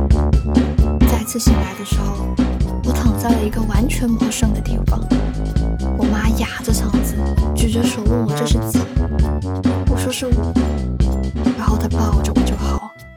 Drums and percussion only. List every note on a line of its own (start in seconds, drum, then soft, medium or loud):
0.11 kick loud
0.11 closed hi-hat loud
0.33 kick loud
0.33 closed hi-hat medium
0.55 snare loud
0.55 closed hi-hat medium
0.78 kick loud
0.78 closed hi-hat medium
1.00 kick loud
1.00 snare loud
1.00 crash medium
1.46 kick loud
1.46 snare loud
1.46 crash medium
1.92 kick medium
1.92 closed hi-hat loud
2.15 closed hi-hat medium
2.37 snare loud
2.37 closed hi-hat medium
2.60 kick medium
2.60 closed hi-hat medium
2.84 closed hi-hat medium
3.05 kick medium
3.05 closed hi-hat medium
3.17 closed hi-hat soft
3.29 snare loud
3.29 closed hi-hat loud
3.42 snare soft
3.52 open hi-hat soft
3.63 closed hi-hat soft
3.75 kick loud
3.75 closed hi-hat medium
3.98 closed hi-hat medium
4.20 snare loud
4.20 closed hi-hat medium
4.43 kick medium
4.43 closed hi-hat medium
4.66 closed hi-hat medium
4.88 kick medium
4.88 closed hi-hat medium
5.10 snare loud
5.10 closed hi-hat loud
5.24 snare soft
5.34 closed hi-hat medium
5.45 closed hi-hat medium
5.56 kick medium
5.56 closed hi-hat loud
5.79 closed hi-hat medium
6.01 snare loud
6.01 closed hi-hat medium
6.24 kick medium
6.24 closed hi-hat medium
6.48 closed hi-hat medium
6.60 snare soft
6.69 kick medium
6.69 closed hi-hat medium
6.81 closed hi-hat soft
6.93 snare loud
6.93 closed hi-hat medium
7.05 snare soft
7.15 open hi-hat soft
7.26 closed hi-hat medium
7.38 kick loud
7.38 closed hi-hat loud
7.60 kick loud
7.60 closed hi-hat medium
7.72 snare soft
7.82 snare loud
7.82 closed hi-hat medium
8.05 kick medium
8.05 closed hi-hat medium
8.29 closed hi-hat medium
8.50 kick medium
8.50 closed hi-hat medium
8.62 closed hi-hat soft
8.74 snare loud
8.74 closed hi-hat loud
8.87 snare soft
8.96 kick medium
8.96 closed hi-hat soft
9.19 kick loud
9.19 closed hi-hat medium
9.42 closed hi-hat medium
9.64 snare loud
9.64 closed hi-hat medium
9.87 kick medium
9.87 closed hi-hat medium
10.10 closed hi-hat medium
10.23 snare soft
10.32 kick medium
10.32 closed hi-hat medium
10.43 closed hi-hat soft
10.55 snare loud
10.55 closed hi-hat medium
10.68 snare soft
10.78 closed hi-hat medium
11.00 kick loud
11.00 closed hi-hat medium
11.23 closed hi-hat medium
11.35 snare soft
11.44 snare loud
11.44 closed hi-hat medium
11.67 kick medium
11.67 closed hi-hat medium
11.91 closed hi-hat medium
12.13 kick medium
12.13 closed hi-hat medium
12.24 closed hi-hat soft
12.36 snare loud
12.36 closed hi-hat loud
12.48 snare soft
12.58 closed hi-hat medium
12.69 closed hi-hat medium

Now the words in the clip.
再次醒来的时候。我躺在了一个完全陌生的地方，我妈哑着嗓子，举着手问我这是几，我说是五，然后她抱着我就好，